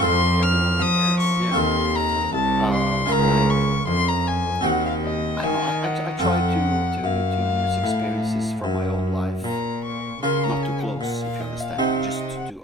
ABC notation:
X:1
M:4/4
L:1/16
Q:1/4=77
K:Bbm
V:1 name="Violin"
c'2 f'2 e'2 d'2 c'2 b2 =a2 c'2 | b2 d'2 c' b a2 g f e2 a2 g2 | g4 f8 z4 | b2 d'2 c' b a f g f e f g f e g |]
V:2 name="Harpsichord"
[CF=A]8 [CFA]8 | [DFB]8 [CGc]8 | [CF=A]16 | z4 [DFB]4 z4 [CEc]4 |]
V:3 name="Harpsichord" clef=bass
F,,4 F,4 E,,4 C,,4 | D,,4 F,,4 E,,4 E,4 | F,,4 G,,4 =A,,4 G,,4 | B,,4 D,4 B,,4 C,4 |]
V:4 name="Cello" clef=bass
F,,4 F,4 E,,4 C,,4 | D,,4 F,,4 E,,4 E,4 | F,,4 G,,4 =A,,4 G,,4 | B,,4 D,4 B,,4 C,4 |]